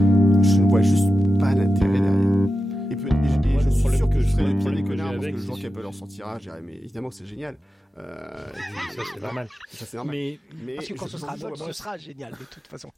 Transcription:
Already playing: G2 G3 A#3 G4 F5
1.82 G2
3.11 D2
3.43 G1
4.40 G2
6.98 G2
7.30 A#1
7.62 G2

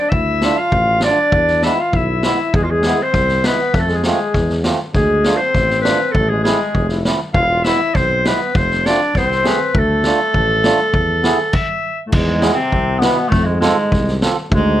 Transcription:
Already playing: D5
0.00 D4
0.09 D2 E4 E5, kick
0.41 A3 D4 F4, snare
0.57 F4 F5
0.72 A1, kick
1.01 A3 D4 F4 D5, snare
1.32 E2, kick
1.48 snare
1.62 G#3 B3 E4 E5, snare
1.77 F4 F5
1.93 B1 E4 E5, kick
2.23 G#3 B3 E4, snare
2.54 E2 G#3 G#4, kick
2.63 F4
2.69 G#3 G#4
2.83 G#3 B3 E4, snare
2.99 C4 C5
3.13 C2, kick, snare
3.29 snare
3.44 G#3 B3 E4 B4, snare
3.74 F2 A3, kick, snare
3.80 A4
3.88 G#3, snare
3.95 G#4
4.03 G#3 A3 C4 F4, snare
4.08 G#4
4.34 E2, kick, snare
4.50 snare
4.64 A3 C4 F4, snare
4.94 D2 G#3 G#4, kick, snare
5.24 A3 D4 F4, snare
5.37 C5
5.41 C4
5.54 A1, kick, snare
5.70 snare
5.81 A3 B4, snare
5.85 D4 F4
6.12 A1 A4, kick
6.16 A3
6.29 G#3 G#4
6.43 G#3 A3 C4 E4 G#4, snare
6.75 F1, kick
6.89 E4, snare
7.05 A3 C4 E4, snare
7.34 E1 F4 F5, kick
7.42 E4
7.48 F4
7.64 G#3 B3 E4 E5, snare
7.94 B1 C4 C5, kick, snare
8.25 G#3 B3 E4 B4, snare
8.54 F1 C4 C5, kick, snare
8.71 snare
8.85 A3 C4 D4 F4 D5, snare
9.14 C2 C4 C5, kick, snare
9.31 snare
9.43 A3 C4 G#4, snare
9.48 B4
9.74 D2 A3 A4, kick
10.04 A3 D4 F4, snare
10.34 A1, kick
10.64 A3 D4 F4, snare
10.93 E2, kick
11.23 B3 E4 G#4, snare
11.53 E5, kick, crash
12.06 A2 A3
12.12 E2 G#2 G#3, kick, crash
12.41 B3 E4 G#4, snare
12.54 C3 C4
12.72 C2, kick
12.98 B2 B3, snare
13.02 B3 E4 B4
13.29 F2 A2 A3, kick, snare
13.45 G#2 G#3
13.60 G#2 G#3 C4 F4 A4, snare
13.92 C2, kick, snare
14.08 snare
14.21 C4 F4 A4, snare
14.51 D2 G#2 G#3, kick

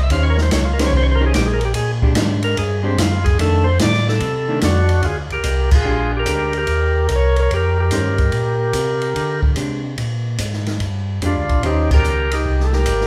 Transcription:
0.03 E5
0.10 D#2 D#3 C#4 G4 C5 F5, kick, ride
0.23 C#5
0.30 A#4
0.38 snare
0.42 C5
0.51 C#2 C#5, kick, snare, hi-hat pedal, ride
0.64 F4
0.73 A#4
0.79 D#3 C#4 G4 C5, snare, ride
0.87 C#5
0.93 C2, kick
0.97 C5
1.03 C#5
1.11 A#4 C5
1.20 D#3 C#4 G4 C5
1.26 G#4
1.34 A#1 G4, kick, snare, hi-hat pedal, ride
1.46 G#4
1.53 A#4
1.61 ride
1.65 G4
1.74 A#2 G#4, kick, ride
2.02 G#3 D4 G4, kick
2.15 G#2, snare, hi-hat pedal, ride
2.43 A#4, ride
2.57 G2 G#4, kick, ride
2.83 G#3 C4 D4 G4
2.98 F#2 F4, kick, snare, hi-hat pedal, ride
3.24 G#4, kick, ride
3.38 F2 D#3 A3 D4 A4, kick, ride
3.64 C5
3.79 A2 D5, kick, snare, hi-hat pedal, ride
3.94 snare
4.08 A4, snare
4.20 C3, kick, ride
4.48 D#3 A3 D4
4.61 F2 D4 F#4, kick, snare, hi-hat pedal, ride
4.89 ride
5.03 D2 F4 G#4, kick, ride
5.30 D2 G4 A#4, ride
5.44 C2, kick, hi-hat pedal, ride
5.71 F4, kick, crash
5.76 G#4
5.84 A#1 G#3 D4 G4
6.17 G4 A#4
6.25 D2 G#3 D4 G4, kick, hi-hat pedal, ride
6.53 ride
6.58 G4 A#4
6.67 D#2, kick, ride
7.09 C2 A#4, kick, hi-hat pedal, ride
7.15 C#5
7.36 A#4, ride
7.42 C#5
7.51 F2 G4, kick, ride
7.56 A#4
7.80 G4 A#4
7.91 G2 D#3 C#4 G4 C5, kick, snare, hi-hat pedal, ride
8.18 kick, ride
8.32 A#2, kick, ride
8.73 C3, kick, hi-hat pedal, ride
9.02 ride
9.15 D3, kick, ride
9.42 kick
9.56 C3 G#3 D4 G4, hi-hat pedal, ride
9.98 A#2, kick, ride
10.38 G#2, kick, hi-hat pedal, ride
10.53 snare
10.66 snare, ride
10.80 G2, kick, ride
11.22 F2 G#3 D4 F4 G4, kick, hi-hat pedal, ride
11.26 D4
11.36 D2
11.49 A#1, kick, ride
11.63 D#2 D#3 C#4 D#4 G4 C5, kick, ride
11.91 G4 A#4, kick, crash
12.04 C#2, hi-hat pedal
12.31 D#4 G4, ride
12.46 C2, kick
12.60 snare
12.64 A4
12.72 G4 A#4, snare
12.86 G#1, kick, hi-hat pedal, ride
13.01 snare

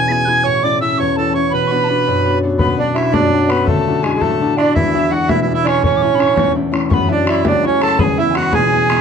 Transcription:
Already playing: E2 B2 C#4 G#4 G#5
0.08 B3 E4 G#4 G#6 B6
0.25 B3 E4 G#4 F#6 G#6
0.44 A2 C#5 C#6
0.63 A3 C#4 E4 D5 D6
0.81 A3 C#4 E4 E5 E6
0.98 E2 C#5 C#6
1.16 A3 C#4 E4 A4 A5
1.34 A3 C#4 E4 C#5 C#6
1.50 B2 B4 B5
1.67 B3 C#6
1.72 D4 F#4 B5
1.84 A5
1.89 B3 D4 F#4 B5
2.07 F#2
2.25 B3 D4 F#4
2.43 B3 D4 F#4
2.58 B2 B3 B5, bodhran
2.78 B3 D4 F#4 D5
2.94 B3 D4 E4 F#4 E5, bodhran
3.05 E5
3.12 F#2 D4 D5, bodhran
3.33 B3 D4 F#4
3.48 B3 D4 F#4 B5, bodhran
3.65 D3 A3 A5, bodhran
3.88 D4 E4 F#4
4.02 G#3 D4 E4 F#4 G#5, bodhran
4.14 G#3
4.20 A2 A3 A5, bodhran
4.41 D4 E4 F#4
4.57 D4 E4 F#4 E5, bodhran
4.62 D5
4.74 E2 E4 E5, bodhran
4.93 G#3 D4 E4 E5
5.11 G#3 D4 E4 F#4 F#5
5.28 B2 E4 E5, bodhran
5.41 E4
5.47 G#3 D4 E4
5.54 E4 E5
5.64 G#3 C#4 D4 E4 C#6, bodhran
5.82 A2 C#4 C#6, bodhran
5.97 D6
6.02 A3 C#4 E4 C#6
6.15 A3 C#4 B5
6.20 E4 C#6, bodhran
6.36 E2 C#6, bodhran
6.55 A3 C#4 E4
6.71 A3 C#4 E4, bodhran
6.90 F#2 B3 B5 C#6, bodhran
7.09 F#3 A3 D4 E4 E5
7.13 D5
7.25 F#3 A3 E4, bodhran
7.45 C#2 D4 E5, bodhran
7.49 D5
7.63 F#3 A3 C#4 E4 C#6
7.82 F#3 A3 E4 A4 A5, bodhran
7.99 E2 G#4 B5, bodhran
8.04 G#5
8.18 G#3 B3 E4 E5
8.31 F#5 G#5
8.35 G#3 B3 E4 F#4, bodhran
8.51 B2 G#4 G#5 B5, bodhran
8.72 G#3 B3 E4
8.90 G#3 B3 E4, bodhran

